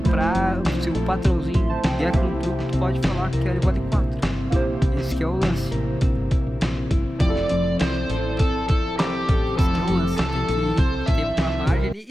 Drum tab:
HH |x-x-x-x-x-x-x-x-|x-x-x-x-x-x-x-x-|x-x-x-x-x-x-x-x-|x-x-x-x-x-x-x-x-|
SD |-o--o-------o---|-o--o-------o---|-o--o-------o---|-o--o-------o---|
BD |o-------o-o---o-|--------o-o---o-|o-------o-o---o-|o-------o-o---o-|

HH |x-x-x-x-x-x-x-x-|
SD |-o--o-------o---|
BD |o-------o-o---o-|